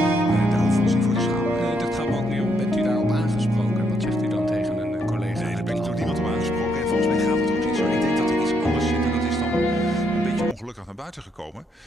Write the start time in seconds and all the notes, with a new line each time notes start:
Already playing: G#2 D#3 D#4 F4 D#5
0.00 F3
0.29 A#1 G#3
0.58 F2
0.86 A#3
1.16 A#3 F4 D5
1.46 D5
1.76 F4
2.08 B1 G#3 D#5
2.39 F#3
2.71 D#4 D#5
3.02 A#1 G#3
3.37 A#2
3.70 F#3
4.04 F#3 D#4 D#5
4.37 D#5
4.69 D#4
5.01 A#1 D5
5.35 F3
5.69 F4 D5
5.99 D#2 F#3 A#4
6.90 F#3 G#3 D#4 A#4
7.56 B3
7.75 F#3 A#3 D#4 G#4 A#4
8.19 F#4
8.62 D#2 B3 G#4
9.06 F4
9.51 F3 G#3 F4 B4
10.38 F3 D#4 F4 B4